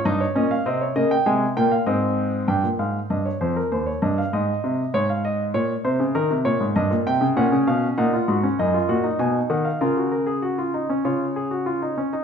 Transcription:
<<
  \new Staff \with { instrumentName = "Grand piano" } { \time 4/4 \key ees \dorian \tempo 4 = 98 << { ees''16 des''16 ees''16 f''16 ees''16 des''16 ees''16 g''16 aes''8 g''16 f''16 ees''4 | g''8 f''8 ees''16 des''16 c''16 bes'16 c''16 des''16 ees''16 f''16 ees''4 | des''16 f''16 ees''8 des''8 c''8 bes'8 des''8 ees''8 g''8 | \key fis \major fis''8 eis''8 fis''4 dis''4 gis''8 fis''16 eis''16 |
ais'2 cis''4. r8 | } \\ { ees'8 des'8 c'8 bes8 aes8 bes8 c'4 | r1 | r1 | cis'4 dis'16 eis'16 fis'16 cis'16 dis'16 eis'16 fis'16 dis'4~ dis'16 |
eis'16 fis'16 ais'16 gis'16 fis'16 eis'16 dis'16 cis'16 eis'8 gis'16 fis'16 eis'16 dis'16 cis'16 dis'16 | } >> }
  \new Staff \with { instrumentName = "Grand piano" } { \clef bass \time 4/4 \key ees \dorian g,8 bes,8 c8 des8 c8 bes,8 aes,4 | g,16 bes,16 aes,8 g,8 f,8 ees,8 g,8 aes,8 c8 | aes,4 bes,8 c16 des16 ees16 c16 bes,16 aes,16 g,16 bes,16 c16 des16 | \key fis \major ais,16 cis16 b,8 ais,8 gis,8 fis,8 ais,8 b,8 dis8 |
cis2 cis4. r8 | }
>>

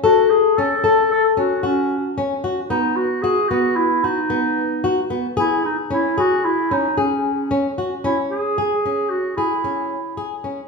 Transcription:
<<
  \new Staff \with { instrumentName = "Clarinet" } { \time 5/4 \key cis \minor \tempo 4 = 112 fis'8 gis'8 a'4 a'8 fis'8 cis'4 r4 | dis'8 fis'8 gis'8 fis'8 e'8 dis'2 r8 | e'8 dis'8 e'8 fis'8 e'8 dis'8 cis'4. r8 | e'8 gis'4. fis'8 e'2 r8 | }
  \new Staff \with { instrumentName = "Nylon-string guitar" } { \time 5/4 \key cis \minor a'4 cis'8 a'4 cis'8 fis'4 cis'8 fis'8 | b4 fis'8 b4 fis'8 b4 fis'8 b8 | gis'4 cis'8 gis'4 cis'8 gis'4 cis'8 fis'8 | cis'4 gis'8 cis'4 gis'8 cis'4 gis'8 cis'8 | }
>>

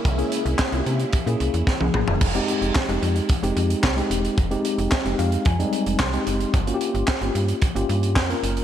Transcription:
<<
  \new Staff \with { instrumentName = "Tine electric piano" } { \time 4/4 \key f \minor \tempo 4 = 111 << { r1 | r1 | r4. f''8 aes''4 c'''4 | r1 | } \\ { r16 <bes des' e' aes'>8. r16 <bes des' e' f' g'>8. r16 <bes des' e' aes'>8. r16 <bes des' e' aes'>8. | r16 <aes c' ees' g'>8. r16 <aes c' ees' g'>8. r16 <aes c' ees' g'>8. r16 <aes c' ees' g'>8. | r16 <aes c' ees' g'>8. r16 <aes c' ees' g'>8. r16 <g aes c' ees'>8. r16 <aes c' ees' g'>8. | r16 <bes des' f' ges' g'>8. r16 <bes des' f' g'>8. r16 <bes des' f' g'>8. r16 <bes des' f' bes'>8. | } >> }
  \new Staff \with { instrumentName = "String machine" } { \time 4/4 \key f \minor <des aes bes e'>1 | r1 | r1 | r1 | }
  \new Staff \with { instrumentName = "FM bass" } { \clef bass \time 4/4 \key f \minor c,8 r16 c,16 r16 c,16 c8 r16 bes,16 c,16 e,16 r16 c,16 bes,,16 e,,16 | f,,8 r16 f,,16 r16 f,,16 f,8 r16 f,,16 f,8 c,8 e,,8 | f,,8 r16 f,,16 r16 f,,16 f,8 f,8 r16 f,,16 c,8 ges,,8 | g,,8 r16 g,,16 r16 g,,16 g,8 r16 g,,16 g,8 f,8 ges,,8 | }
  \new DrumStaff \with { instrumentName = "Drums" } \drummode { \time 4/4 <hh bd>16 hh16 hh16 hh16 <hc bd sn>16 hh16 hh16 hh16 <hh bd>16 hh16 hh16 hh16 <bd sn>16 tommh16 toml16 tomfh16 | <cymc bd>16 hh16 hh16 hh16 <hc bd sn>16 hh16 hh16 hh16 <hh bd>16 hh16 hh16 hh16 <hc bd sn>16 hh16 hh16 hh16 | <hh bd>16 hh16 hh16 hh16 <hc bd sn>16 hh16 hh16 hh16 <hh bd>16 hh16 hh16 hh16 <hc bd sn>16 hh16 hh16 hh16 | <hh bd>16 hh16 hh16 hh16 <hc bd sn>16 hh16 hh16 hh16 <hh bd>16 hh16 hh16 hh16 <hc bd sn>16 hh16 hh16 hh16 | }
>>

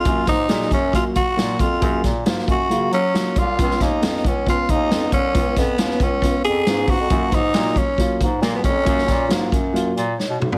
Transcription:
<<
  \new Staff \with { instrumentName = "Tenor saxophone" } { \time 4/4 \key ges \major \tempo 4 = 136 f'8 ees'4 des'8 f'8 ges'4 f'8~ | f'8 r4 ges'4 des'4 f'8~ | f'8 ees'4 des'8 f'8 ees'4 des'8~ | des'8 ces'4 des'4 aes'4 ges'8~ |
ges'8 ees'4 des'4 r8 bes16 ces'16 des'8~ | des'4. r2 r8 | }
  \new Staff \with { instrumentName = "Upright piano" } { \time 4/4 \key ges \major <ges bes f'>8 r8 <ges bes aes'>8 r8 <ges bes ges'>8 r8 <ges bes f'>8 r8 | <ges bes aes'>8 r8 <ges bes f'>8 r8 <ges bes f'>8 r8 <ges bes f'>8 r8 | <ces' des' f'>8 r8 <ces' des' f'>8 r8 <ces' des' f'>8 r8 <ces' des' f'>8 r8 | <ces' des' f'>8 r8 <ces' des' f'>8 r8 <ces' des' f'>8 r8 <ces' des' f'>8 r8 |
<ges bes f'>8 r8 <ges bes f'>8 r8 <ges bes f'>8 r8 <ges bes f'>8 r8 | <ges bes f'>8 r8 <ges bes f'>8 r8 <ges bes f'>8 r8 des''8 ges'8 | }
  \new Staff \with { instrumentName = "Bass clarinet" } { \clef bass \time 4/4 \key ges \major ges,8 aes,8 bes,8 ges,4 r8 bes,8 f,8 | ges,8 bes,8 aes,8 ges,8 des8 ges4 c,8 | des,8 ees,8 f,8 des,4 ees,8 f,8 c,8 | des,8 f,8 ees,8 des,4 f,8 aes,8. f,16 |
ges,8 aes,8 bes,8 r4 aes,8 bes,8 f,8 | ges,8 bes,8 aes,8 ges,4 bes,8 r16 ces16 ces,16 c,16 | }
  \new DrumStaff \with { instrumentName = "Drums" } \drummode { \time 4/4 <hh bd>8 <hh bd sn>8 <hh sn>16 sn16 <hh bd>8 <hh bd>8 <hh bd>8 <hh sn>8 <hh bd>8 | <hh bd>8 <hh bd sn>8 <hh sn>16 sn16 <hh bd>8 hh8 hh8 <hh sn>8 <hh bd>8 | <hh bd>16 sn16 <hh bd sn>8 <hh sn>16 sn16 <hh bd>8 <hh bd>8 <hh bd>8 <hh sn>8 <hh bd>8 | <hh bd>8 <hh bd sn>8 <hh sn>16 sn16 <hh bd>8 <hh bd>8 hh8 <hh sn>8 <hho bd>8 |
<hh bd>8 <hh bd>8 <hh sn>16 sn16 <hh bd>8 <hh bd>8 <hh bd>8 <hh sn>8 <hh bd>8 | <hh bd>16 sn16 <hh bd sn>8 <hh sn>8 <hh bd>8 hh8 hh8 sn8 toml16 tomfh16 | }
>>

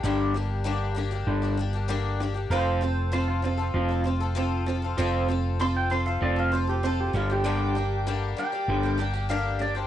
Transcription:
<<
  \new Staff \with { instrumentName = "Tonewheel organ" } { \time 4/4 \key g \minor \tempo 4 = 97 r1 | r1 | r1 | <bes' g'' d'''>1 | }
  \new Staff \with { instrumentName = "Pedal steel guitar" } { \time 4/4 \key g \minor g'8 r2. r8 | c''4 c''16 f'16 f'2~ f'8~ | f'8 r8 c'''16 g''16 c'''16 f''16 d''16 f''16 c''16 g'16 c''16 g'16 f'16 g'16 | g'4 r8 g''4. f''8 d''16 c''16 | }
  \new Staff \with { instrumentName = "Twelve-string acoustic guitar" } { \time 4/4 \key g \minor <g, d g bes d' g'>8 <g bes d' g'>8 <g, d g bes d' g'>8 <g bes d' g'>16 <g bes d' g'>8 <g bes d' g'>16 <g bes d' g'>16 <g bes d' g'>16 <g, d g bes d' g'>8 <g bes d' g'>16 <g bes d' g'>16 | <f c' f' a'>8 <f c' f' a'>8 <f c' f' a'>8 <f c' f' a'>16 <c' f' a'>8 <c' f' a'>16 <f c' f' a'>16 <c' f' a'>16 <f c' f' a'>8 <f c' f' a'>16 <c' f' a'>16 | <f c' f' a'>8 <f c' f' a'>8 <f c' f' a'>8 <f c' f' a'>16 <c' f' a'>8 <c' f' a'>16 <f c' f' a'>16 <c' f' a'>16 <f c' f' a'>8 <g bes d' g'>16 <g bes d' g'>16 | <g, d g bes d' g'>8 <g bes d' g'>8 <g, d g bes d' g'>8 <g bes d' g'>16 <g bes d' g'>8 <g bes d' g'>16 <g bes d' g'>16 <g bes d' g'>16 <g, d g bes d' g'>8 <g bes d' g'>16 <g bes d' g'>16 | }
  \new Staff \with { instrumentName = "Clean electric guitar" } { \clef bass \time 4/4 \key g \minor <g, d g>8 <g, d>8 <g, d>8 <g, d>8 <g, d g>8 <g, d>8 <g, d>8 <g, d>8 | <f c' f'>8 <f c'>8 <f c'>8 <f c'>8 <f c' f'>8 <f c'>8 <f c'>8 <f c'>8 | <f c' f'>8 <f c'>8 <f c'>8 <f c'>8 <f c' f'>8 <f c'>8 <f c'>8 <g, d g>8 | <g, d g>8 <g, d>8 <g, d>8 <g, d>8 <g, d g>8 <g, d>8 <g, d>8 <g, d>8 | }
  \new Staff \with { instrumentName = "Fingered electric bass" } { \clef bass \time 4/4 \key g \minor g,,2 g,,2 | f,,2 f,,2 | f,,2 f,,4. g,,8~ | g,,4. r8 g,,2 | }
>>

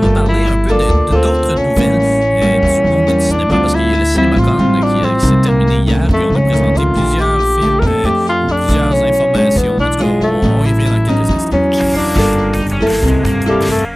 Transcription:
<<
  \new Staff \with { instrumentName = "Tenor saxophone" } { \time 4/4 \key a \phrygian \tempo 4 = 138 a8 e'4 d'4 c'4 des'8~ | des'2.~ des'8 d'8 | d'8 e'4 e'8 f'4 d'8 c'8~ | c'8 bes8.~ bes32 r8 r32 a8 cis'4 f'8~ |
f'8 g'4~ g'16. bes'32 a'8 g'8 f'8 d'8~ | d'8 cis'4 cis'8 b8 d'8 gis8 a8~ | a8 e'4 ees'4 cis'4 d'8~ | d'4. r4. g8 a8 | }
  \new Staff \with { instrumentName = "Nylon-string guitar" } { \time 4/4 \key a \phrygian << { <bes f' a'>4 r8 <bes f' a'>4 <bes f' a'>4. | <g bes cis'>4 r8 <g bes cis'>4. <g bes cis'>8 r8 | <g c' f'>4 r8 <g c' f'>4 <g c' f'>4. | <g bes ees'>4 r8 <ees a des'>4. <ees a cis'>4 |
<a d' g'>4. <a d' g'>4 <a d' g'>4. | <e a d'>4 r8 <aes d'>4. <gis d' f'>4 | <fis b cis'>4. <fis b cis'>4 <fis b cis'>4. | <bes f' a'>4 r8 <bes e' a'>4. <bes e' a'>8 r8 | } \\ { g2 d2 | a,2 e2 | d2 a,2 | c2 f,2 |
bes,2 f,2 | b,2 e2 | a,2 e2 | g2 c2 | } >> }
  \new Staff \with { instrumentName = "Upright bass" } { \clef bass \time 4/4 \key a \phrygian g,,2 d,16 r16 d,4. | a,,2 e,16 r16 e,4. | d,2 a,,16 r16 a,,4. | c,2 f,16 r16 cis,4. |
bes,,2 f,16 r16 f,4. | b,,2 e,16 r16 b,,4. | a,,2 e,16 r16 e,4. | g,,2 c,16 r16 g,4. | }
  \new DrumStaff \with { instrumentName = "Drums" } \drummode { \time 4/4 <bd sn>8 sn8 <ss sn>8 <bd sn>8 <bd ss sn>8 sn8 sn8 <bd sn>8 | <bd ss sn>8 sn8 sn8 <bd ss sn>8 <bd sn>8 sn8 <ss sn>8 <bd sn>8 | <bd sn>8 sn8 <ss sn>8 <bd sn>8 <bd ss sn>8 sn8 sn8 <bd sn>8 | <bd ss sn>8 sn8 sn8 <bd ss sn>8 <bd sn>8 sn8 <ss sn>8 <bd sn>8 |
<bd sn>8 sn8 <ss sn>8 <bd sn>8 <bd ss sn>8 sn8 sn8 <bd sn>8 | <bd ss sn>8 sn8 sn8 <bd ss sn>8 <bd sn>8 sn8 <ss sn>8 <bd sn>8 | <bd sn>8 sn8 <ss sn>8 <bd sn>8 <bd ss sn>8 sn8 sn8 <bd sn>8 | <bd ss sn>8 sn8 sn8 <bd ss sn>8 <bd sn>8 sn8 <ss sn>8 <bd sn>8 | }
>>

